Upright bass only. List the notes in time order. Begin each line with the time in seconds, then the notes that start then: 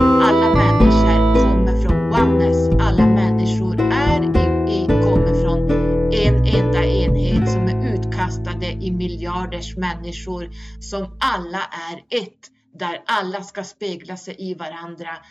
0.00 E2
0.54 A1
0.80 A1
1.89 E2
2.16 E2
2.71 A1
2.99 A1
4.07 E2
4.35 E2
4.88 A1
5.15 E1
6.25 B1
6.53 B1
7.08 E1
7.36 A1